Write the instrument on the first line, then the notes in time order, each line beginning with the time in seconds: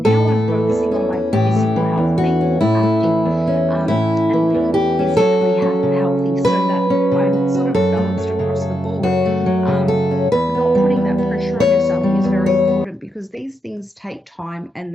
steel-string acoustic guitar
0.05 A2 A4
0.28 A3
0.48 E3
0.70 E2
0.91 C#4
1.13 C#4
1.33 A2 G4
1.56 A3
1.76 E3
1.98 E2
2.18 F#4
2.41 C#4
2.61 A2 E4
2.83 A3
3.03 E3
3.25 E2
3.47 C#4
3.88 A2 E4
4.33 E3
4.54 E2
4.74 G4
4.99 C#4
5.17 F#3 C#4 A4
5.21 F#4
5.41 F#4
5.62 C#4
5.83 C#3
6.45 F#3 B4
6.90 C#4
7.12 C#3
7.33 F#4
7.55 F#4
7.74 F#2 A4
7.97 A3
8.18 F#3
8.39 C#3
8.61 A4
9.03 F#2 F#4
9.25 A3
9.46 F#3
9.68 C#3
9.88 A4
10.11 C#4
10.32 E2 B4
10.55 B3
10.75 G3
10.96 E2
11.18 B3
11.60 E2 C#5
12.03 G3
12.24 E2
12.46 C#5
12.67 B3